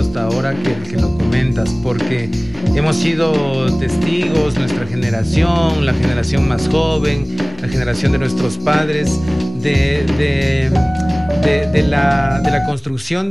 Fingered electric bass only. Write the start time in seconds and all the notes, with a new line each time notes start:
0.98 D#2
1.32 A#1
1.66 A#1
2.33 A#1
3.68 D#2
4.35 A#1
5.02 G#2
5.22 D#2
6.37 D#2
6.72 A#1
7.05 A#1
7.72 A#1
9.07 D#2
9.74 D#2
10.41 D#2
11.77 D#2
12.10 A#1
12.44 A#1